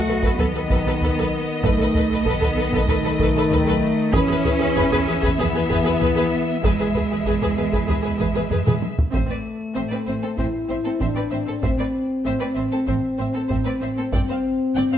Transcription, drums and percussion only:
0.23 taiko medium
0.39 taiko low soft
0.70 taiko medium
1.01 taiko low medium
1.64 taiko loud
1.95 taiko low medium
2.26 taiko medium
2.42 taiko low soft
2.73 taiko medium
2.88 taiko low medium
3.19 taiko medium
3.51 taiko low medium
4.13 taiko loud
4.46 taiko low medium
4.76 taiko medium
4.92 taiko low soft
5.23 taiko medium
5.39 taiko low medium
5.71 taiko medium
6.02 taiko low medium
6.64 taiko medium
6.95 taiko low medium
7.26 taiko medium
7.42 taiko low soft
7.73 taiko medium
7.89 taiko low medium
8.20 taiko medium
8.51 taiko low-mid medium
8.67 taiko mid medium
8.82 taiko high medium
8.99 taiko low medium
9.14 taiko medium
9.14 triangle soft
10.38 taiko medium
11.01 taiko medium
11.63 taiko medium
12.88 taiko medium
13.50 taiko medium
14.13 taiko medium

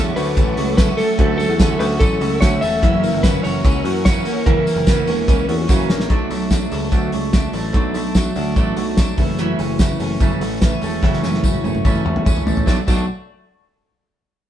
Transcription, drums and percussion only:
0.17 open hi-hat medium
0.17 tambourine medium
0.37 kick loud
0.37 hi-hat pedal medium
0.37 ride medium
0.37 tambourine medium
0.57 open hi-hat medium
0.57 tambourine soft
0.78 kick loud
0.78 snare loud
0.78 hi-hat pedal medium
0.78 ride medium
0.78 tambourine medium
0.98 open hi-hat medium
0.98 tambourine medium
1.19 kick loud
1.19 hi-hat pedal medium
1.19 ride medium
1.40 open hi-hat medium
1.40 tambourine medium
1.59 kick loud
1.59 snare loud
1.59 hi-hat pedal medium
1.59 ride medium
1.59 tambourine loud
1.80 open hi-hat medium
1.80 tambourine soft
2.00 kick loud
2.00 hi-hat pedal medium
2.00 ride medium
2.00 tambourine medium
2.21 open hi-hat medium
2.21 tambourine soft
2.42 kick loud
2.42 snare loud
2.42 hi-hat pedal medium
2.42 ride medium
2.42 tambourine medium
2.62 open hi-hat medium
2.62 tambourine medium
2.83 kick loud
2.83 hi-hat pedal medium
2.83 ride medium
3.03 open hi-hat medium
3.03 tambourine medium
3.24 kick loud
3.24 snare loud
3.24 hi-hat pedal medium
3.24 ride medium
3.24 tambourine medium
3.44 open hi-hat medium
3.44 tambourine medium
3.65 kick loud
3.65 hi-hat pedal medium
3.65 ride medium
3.65 tambourine medium
3.85 open hi-hat medium
4.05 kick loud
4.05 snare loud
4.05 hi-hat pedal medium
4.05 ride medium
4.05 tambourine medium
4.25 open hi-hat medium
4.25 tambourine medium
4.46 kick loud
4.46 hi-hat pedal medium
4.46 ride medium
4.67 open hi-hat medium
4.67 tambourine medium
4.87 kick loud
4.87 snare loud
4.87 hi-hat pedal medium
4.87 ride medium
4.87 tambourine loud
5.07 open hi-hat medium
5.07 tambourine medium
5.28 kick loud
5.28 hi-hat pedal medium
5.28 ride medium
5.28 tambourine medium
5.49 open hi-hat medium
5.69 kick loud
5.69 snare medium
5.69 tambourine medium
5.90 snare loud
5.90 tambourine medium
6.00 snare medium
6.10 kick loud
6.10 closed hi-hat medium
6.31 open hi-hat medium
6.31 tambourine medium
6.51 kick loud
6.51 snare loud
6.51 closed hi-hat medium
6.51 tambourine medium
6.72 open hi-hat medium
6.72 tambourine soft
6.92 kick loud
6.92 closed hi-hat medium
6.92 tambourine medium
7.12 open hi-hat medium
7.33 kick loud
7.33 snare loud
7.33 closed hi-hat medium
7.33 tambourine medium
7.53 open hi-hat medium
7.53 tambourine medium
7.74 kick loud
7.74 closed hi-hat medium
7.74 tambourine soft
7.94 open hi-hat medium
7.94 tambourine soft
8.15 kick loud
8.15 snare loud
8.15 closed hi-hat medium
8.15 tambourine medium
8.35 open hi-hat medium
8.35 tambourine soft
8.56 kick loud
8.56 closed hi-hat medium
8.56 tambourine medium
8.77 open hi-hat medium
8.77 tambourine soft
8.97 kick loud
8.97 snare loud
8.97 closed hi-hat medium
8.97 tambourine medium
9.17 kick loud
9.17 open hi-hat medium
9.17 tambourine medium
9.39 closed hi-hat medium
9.59 open hi-hat medium
9.59 tambourine soft
9.79 kick loud
9.79 snare loud
9.79 closed hi-hat medium
9.79 tambourine medium
10.00 open hi-hat medium
10.00 tambourine soft
10.20 kick loud
10.20 closed hi-hat medium
10.20 tambourine medium
10.41 open hi-hat medium
10.41 tambourine soft
10.62 kick loud
10.62 snare loud
10.62 closed hi-hat medium
10.62 tambourine medium
10.81 open hi-hat medium
10.81 tambourine medium
11.03 kick loud
11.03 snare medium
11.13 snare medium
11.23 snare medium
11.23 tambourine medium
11.34 snare medium
11.44 kick loud
11.44 high tom medium
11.44 tambourine medium
11.54 high tom medium
11.64 high tom medium
11.64 tambourine soft
11.75 mid tom medium
11.85 kick loud
11.85 mid tom medium
11.85 tambourine medium
11.96 mid tom medium
12.06 mid tom medium
12.16 mid tom medium
12.26 kick loud
12.26 mid tom loud
12.26 tambourine medium
12.37 floor tom medium
12.47 floor tom loud
12.47 tambourine soft
12.57 floor tom medium
12.67 kick loud
12.67 snare medium
12.67 tambourine medium
12.88 kick loud
12.88 crash medium
12.88 tambourine medium

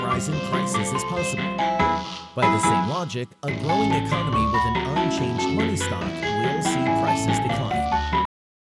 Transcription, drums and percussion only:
0.11 high bongo medium
0.11 high conga soft
0.11 long guiro medium
0.11 claves medium
0.32 high bongo soft
0.32 high conga soft
0.53 high bongo medium
0.53 high conga medium
0.53 short guiro medium
0.74 high bongo soft
0.74 high conga soft
0.74 short guiro medium
0.74 claves medium
0.95 high bongo medium
0.95 high conga soft
0.95 long guiro medium
1.16 high bongo soft
1.16 high conga soft
1.37 high bongo soft
1.37 low bongo medium
1.37 high conga soft
1.37 short guiro medium
1.37 claves medium
1.59 short guiro medium
1.79 low bongo medium
1.79 high conga loud
1.79 long guiro medium
1.79 claves medium
2.42 low bongo medium
2.42 high conga medium
2.42 long guiro medium
2.42 claves medium
2.63 low bongo loud
2.63 high conga loud
2.63 long guiro medium
2.63 claves medium
3.48 high bongo medium
3.48 high conga soft
3.48 long guiro medium
3.48 claves medium
3.69 high conga soft
3.90 high bongo medium
3.90 high conga medium
3.90 short guiro medium
4.11 high conga soft
4.11 low conga medium
4.11 short guiro medium
4.11 claves medium
4.33 high bongo medium
4.33 high conga soft
4.33 low conga medium
4.33 long guiro medium
4.53 high conga soft
4.75 high bongo medium
4.75 low bongo medium
4.75 high conga medium
4.75 short guiro medium
4.75 claves medium
4.96 high conga medium
4.96 short guiro medium
5.17 high bongo medium
5.17 high conga soft
5.17 long guiro medium
5.38 high bongo soft
5.38 high conga soft
5.59 high bongo medium
5.59 high conga medium
5.59 short guiro medium
5.59 claves medium
5.80 short guiro medium
6.02 high bongo medium
6.02 high conga soft
6.02 long guiro medium
6.23 high bongo soft
6.23 high conga soft
6.23 claves medium
6.44 high bongo medium
6.44 low bongo medium
6.44 high conga medium
6.44 short guiro medium
6.65 high conga medium
6.65 short guiro medium
6.86 high bongo medium
6.86 high conga soft
6.86 long guiro medium
6.86 claves medium
7.07 high conga soft
7.28 high bongo medium
7.28 high conga medium
7.28 short guiro medium
7.49 high conga soft
7.49 low conga medium
7.49 short guiro medium
7.49 claves medium
7.71 high bongo medium
7.71 high conga soft
7.71 long guiro medium
7.91 high conga soft
8.12 high bongo medium
8.12 low bongo medium
8.12 high conga medium
8.12 short guiro medium
8.12 claves medium

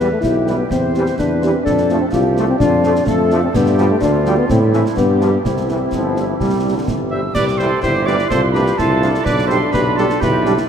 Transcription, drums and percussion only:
0.00 snare soft
0.23 concert bass drum medium
0.23 snare medium
0.47 snare soft
0.71 concert bass drum medium
0.71 snare medium
0.95 snare soft
1.06 snare medium
1.19 concert bass drum medium
1.19 snare medium
1.42 snare medium
1.66 concert bass drum medium
1.66 snare medium
1.78 snare soft
1.89 snare soft
2.13 concert bass drum medium
2.13 snare medium
2.37 snare soft
2.60 concert bass drum medium
2.60 snare medium
2.83 snare medium
2.95 snare medium
3.07 concert bass drum medium
3.07 snare medium
3.30 snare soft
3.55 concert bass drum medium
3.55 snare medium
3.55 crash soft
3.66 snare medium
3.78 snare soft
4.02 concert bass drum medium
4.02 snare medium
4.26 snare medium
4.50 concert bass drum medium
4.50 snare medium
4.73 snare soft
4.86 snare medium
4.97 concert bass drum medium
4.97 snare medium
5.21 snare soft
5.45 concert bass drum medium
5.45 snare medium
5.57 snare soft
5.69 snare soft
5.92 concert bass drum medium
5.92 snare medium
6.16 snare soft
6.40 concert bass drum medium
6.40 snare medium
6.88 concert bass drum medium
6.88 snare medium
7.35 concert bass drum medium
7.35 snare medium
7.35 crash medium
7.48 snare medium
7.59 snare soft
7.83 concert bass drum medium
7.83 snare medium
8.07 snare medium
8.19 snare medium
8.31 concert bass drum medium
8.31 snare medium
8.55 snare soft
8.66 snare medium
8.79 concert bass drum medium
8.79 snare medium
9.02 snare medium
9.14 snare medium
9.26 concert bass drum medium
9.26 snare medium
9.38 snare medium
9.50 snare soft
9.74 concert bass drum medium
9.74 snare medium
9.98 snare medium
10.10 snare medium
10.22 concert bass drum medium
10.22 snare medium
10.46 snare medium
10.57 snare medium

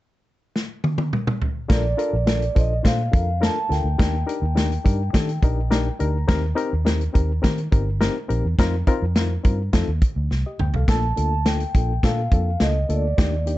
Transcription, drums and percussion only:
0.56 snare medium
0.84 high tom medium
0.98 high tom medium
1.13 mid tom medium
1.27 mid tom medium
1.42 floor tom medium
1.70 kick loud
1.70 snare loud
1.70 closed hi-hat medium
1.99 closed hi-hat medium
2.27 snare loud
2.27 closed hi-hat medium
2.42 closed hi-hat soft
2.56 kick medium
2.56 closed hi-hat medium
2.85 kick medium
2.85 snare loud
2.85 closed hi-hat medium
3.13 kick loud
3.13 closed hi-hat medium
3.43 snare medium
3.43 closed hi-hat medium
3.72 snare soft
3.72 closed hi-hat medium
3.99 kick medium
3.99 snare loud
3.99 closed hi-hat medium
4.29 closed hi-hat medium
4.57 snare medium
4.57 closed hi-hat medium
4.72 closed hi-hat soft
4.86 kick medium
4.86 closed hi-hat medium
5.14 kick medium
5.14 snare loud
5.14 closed hi-hat medium
5.29 closed hi-hat soft
5.42 kick loud
5.42 closed hi-hat medium
5.72 snare medium
5.72 closed hi-hat medium
6.00 closed hi-hat medium
6.29 kick loud
6.29 snare loud
6.29 closed hi-hat medium
6.57 closed hi-hat medium
6.86 snare medium
6.86 closed hi-hat medium
7.01 closed hi-hat soft
7.15 kick medium
7.15 closed hi-hat medium
7.44 kick medium
7.44 snare loud
7.44 closed hi-hat medium
7.58 closed hi-hat soft
7.72 kick loud
7.72 closed hi-hat medium
8.01 snare medium
8.01 closed hi-hat medium
8.30 closed hi-hat medium
8.59 kick loud
8.59 snare loud
8.59 closed hi-hat medium
8.87 kick medium
8.87 closed hi-hat medium
9.16 snare loud
9.16 closed hi-hat medium
9.44 kick medium
9.44 closed hi-hat medium
9.73 kick medium
9.73 snare loud
9.73 closed hi-hat medium
10.02 kick loud
10.02 closed hi-hat medium
10.31 snare soft
10.59 mid tom medium
10.74 floor tom medium
10.88 kick medium
10.88 snare loud
10.88 closed hi-hat medium
11.17 closed hi-hat medium
11.46 snare medium
11.46 closed hi-hat medium
11.60 closed hi-hat soft
11.75 kick medium
11.75 closed hi-hat medium
12.03 kick medium
12.03 snare loud
12.03 closed hi-hat medium
12.32 kick medium
12.32 closed hi-hat medium
12.60 snare medium
12.60 closed hi-hat medium
12.89 closed hi-hat medium
13.18 kick loud
13.18 snare loud
13.18 closed hi-hat medium
13.47 closed hi-hat medium

